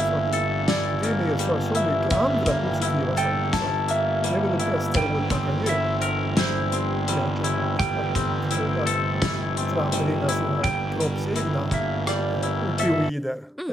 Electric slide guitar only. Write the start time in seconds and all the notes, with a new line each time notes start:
0.00 E5
0.69 D5
1.77 E5
2.12 E5
3.18 G5
3.53 A5
3.91 E5
4.97 G5
5.69 E5
6.39 C5
7.79 G5
10.63 G5
11.74 E5
12.09 D5
12.80 E5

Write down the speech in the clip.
Så att det medför så mycket andra positiva saker så att det är väl det bästa rådet man kan ge. Egentligen att, att försöka frambringa sina kroppsegna eh, opioider, Mm.